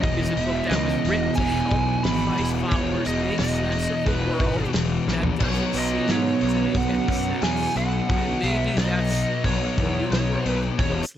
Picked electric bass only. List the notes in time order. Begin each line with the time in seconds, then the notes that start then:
0.03 E1
0.37 E1
0.71 C#2
1.05 E1
1.38 E1
1.71 B1
2.06 G#1
2.39 E1
2.72 E1
3.07 E1
3.40 E1
4.06 E1
4.40 G#1
4.74 E1
5.08 A#1
5.41 B1
5.75 B1
6.09 G#2
6.43 B1
6.75 B1
7.08 F#2
7.43 E2
7.76 B1
8.09 B1
8.44 B1
8.77 B1
9.44 B1
9.78 E2
10.12 B1
10.46 B1
10.79 E1